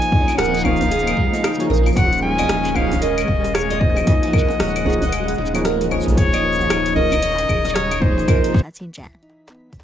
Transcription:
Already playing: analog synth pad C#3 F3 D#4, tine electric piano F3 A#3 D#4 G#4 D#5, clarinet G#5
0.02 closed hi-hat, shaker
0.12 nylon-string guitar D#4, kick
0.28 djembe slap, djembe tone, claves, shaker
0.37 sub bass D#1, nylon-string guitar A#4, clarinet F#5, cross-stick, closed hi-hat, shaker
0.54 closed hi-hat, shaker
0.64 tine electric piano F3 A#3 D#4 G#4 C#5, nylon-string guitar C#5, clarinet F5, djembe bass, claves
0.80 closed hi-hat, djembe tone, djembe bass, shaker
0.91 nylon-string guitar G#4, closed hi-hat, shaker
1.07 nylon-string guitar D#5, closed hi-hat, claves, shaker
1.17 kick, djembe slap
1.32 tine electric piano F3 A#3 D#4 G#4 D#5, closed hi-hat, shaker
1.44 nylon-string guitar D#4, cross-stick, closed hi-hat, claves, shaker
1.58 tine electric piano F3 A#3 D#4 G#4 C#5, closed hi-hat, shaker
1.70 sub bass A#1, nylon-string guitar A#4, djembe slap, djembe tone
1.86 djembe slap, claves, shaker
1.94 sub bass D#1, tine electric piano F3 A#3 D#4 G#4, analog synth pad G#3 C#4, nylon-string guitar C#5, clarinet F#5, kick, closed hi-hat, claves, shaker
1.98 tine electric piano C6
2.13 closed hi-hat, shaker
2.22 nylon-string guitar G#4, clarinet G#5
2.38 nylon-string guitar D#5, djembe slap, djembe tone, claves, shaker
2.49 sub bass D#1, cross-stick, closed hi-hat, shaker
2.65 closed hi-hat, djembe slap, shaker
2.74 tine electric piano F3 A#3 D#4 G#4 C5, nylon-string guitar D#4, clarinet F5, djembe bass, claves
2.92 closed hi-hat, djembe tone, djembe bass, shaker
3.01 nylon-string guitar A#4, clarinet D#5, closed hi-hat, shaker
3.18 closed hi-hat, claves, shaker
3.28 sub bass D#1, nylon-string guitar C#5, kick, djembe slap, djembe tone
3.44 cross-stick, closed hi-hat, shaker
3.54 nylon-string guitar G#4, clarinet C#5, cross-stick, closed hi-hat, claves, shaker
3.70 nylon-string guitar D#5, closed hi-hat, djembe slap, shaker
3.80 tine electric piano F3 A#3 D#4 G#4 C5, clarinet D#5, kick
3.96 djembe slap, djembe tone, claves, shaker
4.04 analog synth pad C#3 G#3 F#5, tine electric piano F3 A#3 D#4 G#4, nylon-string guitar D#4, kick, closed hi-hat, shaker
4.09 tine electric piano D#5
4.23 closed hi-hat, shaker
4.33 nylon-string guitar A#4, kick, claves
4.49 djembe slap, djembe tone, shaker
4.60 sub bass D#1, nylon-string guitar C#5, cross-stick, closed hi-hat, shaker
4.76 closed hi-hat, claves, shaker
4.85 tine electric piano F3 A#3 D#4 G#4 C#5, nylon-string guitar G#4, djembe bass
5.01 nylon-string guitar D#5, closed hi-hat, djembe tone, djembe bass, shaker
5.12 closed hi-hat, claves, shaker
5.28 closed hi-hat, shaker
5.38 sub bass D#1, nylon-string guitar D#4, djembe slap
5.53 tine electric piano F3 A#3 D#4 G#4 C#5, closed hi-hat, claves, shaker
5.65 nylon-string guitar A#4, cross-stick, closed hi-hat, shaker
5.81 closed hi-hat, shaker
5.90 tine electric piano F3 A#3 D#4 G#4 C#5, nylon-string guitar C#5, djembe slap, djembe tone, claves
6.06 sub bass A#1, djembe slap, shaker
6.15 sub bass D#1, tine electric piano F3 A#3 D#4 G#4, analog synth pad D#4, nylon-string guitar G#4, clarinet C#5, kick, closed hi-hat, shaker
6.19 tine electric piano C#5
6.33 nylon-string guitar D#5, closed hi-hat, claves, shaker
6.59 djembe slap, djembe tone, shaker
6.70 sub bass D#1, nylon-string guitar D#4, cross-stick, closed hi-hat, claves, shaker
6.85 closed hi-hat, djembe slap, shaker
6.95 tine electric piano F3 A#3 D#4 G#4 C#5, nylon-string guitar A#4, clarinet D#5, djembe bass
7.12 closed hi-hat, djembe tone, djembe bass, claves, shaker
7.22 nylon-string guitar C#5, closed hi-hat, shaker
7.38 closed hi-hat, shaker
7.49 sub bass D#1, nylon-string guitar G#4, kick, djembe slap, djembe tone, claves
7.64 nylon-string guitar D#5, cross-stick, closed hi-hat, shaker
7.74 clarinet C#5, cross-stick, closed hi-hat, shaker
7.91 closed hi-hat, djembe slap, claves, shaker
8.00 tine electric piano F3 A#3 D#4 G#4 C#5, nylon-string guitar D#4, clarinet C5, kick
8.18 djembe slap, djembe tone, shaker
8.26 analog synth pad C3 F3, tine electric piano F3 A#3 D#4 G#4, nylon-string guitar A#4, kick, closed hi-hat, claves, shaker
8.30 tine electric piano D#5
8.44 closed hi-hat, shaker
8.54 nylon-string guitar C#5, kick

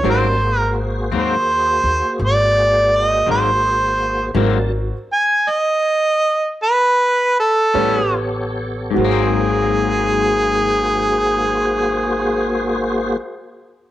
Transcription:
0.04 upright bass G#1, clean electric guitar G#2 F#3 A#3 C4, tonewheel organ G3 A#3 C#4 A5, grand piano F#4 A#4 C5
0.10 harmonica C5
0.40 tonewheel organ A#3 F#4 G#4 C5
0.58 harmonica A#4
1.12 upright bass D#2, clean electric guitar G#2 F#3 A#3 C4
1.17 harmonica C5
1.84 upright bass D#2
2.19 upright bass G#1
2.25 harmonica D5
2.96 harmonica D#5
3.26 upright bass G#1, clean electric guitar G#2 F#3 A#3 C4
3.31 harmonica C5
4.34 upright bass G#1, clean electric guitar G#2 F#3 A#3 C4, tonewheel organ G3 A#3 C#4 A5, grand piano F#4 A#4 C5
5.13 harmonica G#5
5.50 harmonica D#5
6.63 harmonica B4
7.40 harmonica A4
7.74 upright bass A1, clean electric guitar A2 G3 B3 C#4, tonewheel organ B3 G4 A4 C#5, grand piano G4 B4 C#5
8.91 clean electric guitar G#2, grand piano F#4
8.96 upright bass G#1, clean electric guitar F#3, grand piano A#4 C5
9.01 tonewheel organ A#3 F#4 G#4 C5, clean electric guitar A#3, harmonica G#4
9.11 clean electric guitar C4

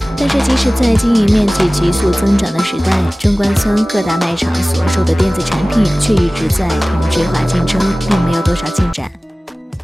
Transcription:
Already playing: wobble bass A1, clean electric guitar E4 A4
0.00 clean electric guitar C4 G4
0.17 wobble bass A1, closed hi-hat, tambourine
0.23 tambourine
0.30 wobble bass C2, clap, tambourine
0.40 clap, tambourine
0.50 clap, closed hi-hat, tambourine
0.57 clap
0.62 tambourine
0.83 closed hi-hat, tambourine
0.95 clean electric guitar C4 E4 G4 A4, kick, snare, tambourine
1.15 closed hi-hat
1.27 wobble bass G1, kick, tambourine
1.48 clean electric guitar C4 E4 G4 A4, closed hi-hat, tambourine
1.49 closed hi-hat, tambourine
1.56 closed hi-hat, tambourine
1.60 clap, tambourine
1.67 closed hi-hat, tambourine
1.72 closed hi-hat
1.80 tambourine
1.93 wobble bass C2, tambourine
2.13 closed hi-hat, tambourine
2.26 tambourine
2.46 closed hi-hat, tambourine
2.58 clean electric guitar C4 E4 G4 A4, snare, tambourine
2.78 wobble bass E2, tambourine
2.85 closed hi-hat
2.91 clap, tambourine
3.11 closed hi-hat, tambourine
3.24 kick, tambourine
3.43 wobble bass E2, closed hi-hat, tambourine
3.56 wobble bass E1, clean electric guitar D4 E4 G4 B4, kick, snare, tambourine
3.76 closed hi-hat, tambourine
3.89 tambourine
4.09 clean electric guitar D4 E4 G4 E5, closed hi-hat, tambourine
4.22 clap, tambourine
4.41 wobble bass E2, closed hi-hat, tambourine
4.55 tambourine
4.74 closed hi-hat, tambourine
4.86 clean electric guitar D4 E4 G4 B4, tambourine
5.06 closed hi-hat, tambourine
5.19 clean electric guitar D4 E4 G4 B4, synth pluck B4, kick, snare, tambourine
5.39 wobble bass E1, closed hi-hat, tambourine
5.52 wobble bass G1, clap, tambourine
5.72 synth pluck D5, closed hi-hat, tambourine
5.85 tambourine
6.04 closed hi-hat, tambourine
6.17 wobble bass F#1, clean electric guitar D4 E4 G4 B4, synth pluck A4, kick, snare, tambourine
6.37 closed hi-hat, tambourine
6.50 wobble bass D2, kick, tambourine
6.70 clean electric guitar D4 E4 G4 B4, synth pluck A4, closed hi-hat, tambourine
6.82 clap, tambourine
7.02 closed hi-hat, tambourine
7.14 wobble bass E1, synth pluck B4, tambourine
7.34 closed hi-hat, tambourine
7.36 tambourine
7.38 tambourine
7.40 tambourine
7.42 tambourine
7.44 tambourine
7.46 tambourine
7.48 tambourine
7.67 closed hi-hat, tambourine
7.80 wobble bass E1, clean electric guitar D4 E4 G4 B4, snare, tambourine
8.01 closed hi-hat, tambourine
8.12 clean electric guitar D4 E4 G4 B4, clap, tambourine
8.32 clean electric guitar D4 E4 G4 B4, closed hi-hat, tambourine
8.45 clean electric guitar D4 E4 G4 B4, kick, tambourine
8.66 closed hi-hat, tambourine
8.78 wobble bass A1, clean electric guitar C4 E4 G4 A4, kick, snare

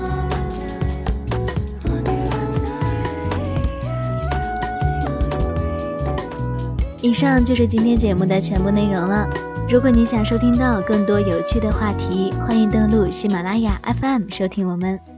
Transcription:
Already playing: grand piano F#3 C#4 E4 A#4, flugelhorn F#4
0.10 fingered electric bass C#2, closed hi-hat
0.30 closed hi-hat
0.50 closed hi-hat
0.68 closed hi-hat
0.88 cross-stick, closed hi-hat
1.08 muted fingered electric bass stroke, kick, closed hi-hat
1.27 fingered electric bass A#1, closed hi-hat
1.47 cross-stick, closed hi-hat
1.67 closed hi-hat
1.85 fingered electric bass B1, grand piano D3 B3, kick, closed hi-hat
1.89 grand piano C#4 A4
2.07 cross-stick, closed hi-hat
2.25 flugelhorn A4, closed hi-hat
2.45 closed hi-hat
2.65 flugelhorn B4, closed hi-hat
2.85 fingered electric bass A1, closed hi-hat
3.05 muted fingered electric bass stroke, cross-stick, closed hi-hat
3.24 fingered electric bass F#1, closed hi-hat
3.38 flugelhorn D5
3.44 flugelhorn C#5, closed hi-hat
3.64 kick, closed hi-hat
3.82 fingered electric bass B1, flugelhorn E5, closed hi-hat
4.03 closed hi-hat
4.22 fingered electric bass C#2, closed hi-hat
4.28 flugelhorn F#5
4.42 closed hi-hat
4.61 muted fingered electric bass stroke, cross-stick, closed hi-hat
4.81 fingered electric bass D2, closed hi-hat
5.01 grand piano C#3 D3 B3 A4, closed hi-hat
5.06 flugelhorn D5
5.21 fingered electric bass D2, kick, cross-stick, closed hi-hat
5.39 fingered electric bass E2, grand piano E3 B3 D4, kick, closed hi-hat
5.44 grand piano G#4
5.59 closed hi-hat
5.79 closed hi-hat
5.99 fingered electric bass C#2, closed hi-hat
6.18 cross-stick, closed hi-hat
6.22 flugelhorn B4
6.38 fingered electric bass B1, closed hi-hat
6.58 closed hi-hat
6.78 kick, closed hi-hat
6.98 closed hi-hat
7.03 flugelhorn B4
7.18 fingered electric bass E3, closed hi-hat
7.37 fingered electric bass E2, kick, closed hi-hat
7.57 fingered electric bass F#2, closed hi-hat
7.77 grand piano E3 B3 D4 F#4, cross-stick, closed hi-hat
7.87 grand piano G#4
7.96 fingered electric bass E2, kick, closed hi-hat
8.17 fingered electric bass E3, closed hi-hat
8.37 closed hi-hat
8.54 fingered electric bass D2, grand piano E3 D4 E4, kick, closed hi-hat
8.58 grand piano F#4, flugelhorn A4
8.75 closed hi-hat
8.94 glockenspiel F#6, closed hi-hat
8.99 flugelhorn B4
9.15 fingered electric bass C#2, closed hi-hat
9.35 muted fingered electric bass stroke, cross-stick, closed hi-hat
9.55 fingered electric bass A1, closed hi-hat
9.68 flugelhorn C5
9.74 flugelhorn C#5, closed hi-hat
9.94 kick, closed hi-hat
10.13 fingered electric bass B1, closed hi-hat
10.17 flugelhorn E5
10.33 closed hi-hat
10.53 fingered electric bass C#2, closed hi-hat
10.57 flugelhorn D5
10.72 closed hi-hat
10.92 muted fingered electric bass stroke, cross-stick, closed hi-hat
11.12 fingered electric bass A1, closed hi-hat
11.32 closed hi-hat
11.52 fingered electric bass E1, kick, closed hi-hat
11.68 fingered electric bass F#1, grand piano E3 A#3 C#4, kick, closed hi-hat
11.75 grand piano F#4, flugelhorn A#4
11.91 closed hi-hat
12.11 flugelhorn F#4, closed hi-hat
12.31 fingered electric bass A#1, closed hi-hat
12.51 muted fingered electric bass stroke, cross-stick, closed hi-hat
12.70 fingered electric bass C#2, closed hi-hat
12.90 closed hi-hat
13.11 closed hi-hat
13.29 closed hi-hat
13.50 cross-stick, closed hi-hat
13.69 muted fingered electric bass stroke, kick, closed hi-hat
13.89 fingered electric bass A#1, closed hi-hat

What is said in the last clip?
以上就是今天节目的全部内容了。如果你想收听到更多有趣的话题，欢迎登录喜马拉雅 FM 收听我们。